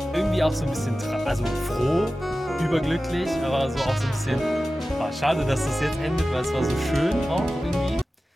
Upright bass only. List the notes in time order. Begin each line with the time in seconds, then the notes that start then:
Already playing: C#2
0.24 G#1
0.66 D#2
0.76 G#1
1.28 G1
1.80 F#1
2.31 C#2
2.71 B1
2.81 A#1
3.23 muted upright bass stroke
3.32 D#2
3.75 G1
3.86 G#1
4.37 D#2
4.89 D#2
5.40 G#1
5.92 C#2
6.18 E2
6.43 D#2
6.69 C#2
6.95 E2
7.20 D2
7.46 C#2
7.70 B1
7.96 A1